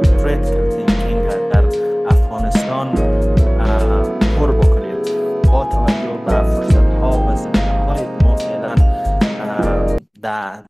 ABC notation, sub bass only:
X:1
M:4/4
L:1/16
Q:"Swing 16ths" 1/4=72
K:F#
V:1 name="Sub bass" clef=bass
F,,,3 z E,,,2 z4 z E,,, z2 G,,,2 | =A,,,3 z A,,,2 z4 z G,,, z2 A,,, z | G,,,3 z =G,,,2 z4 z G,,, z2 E,,,2 |]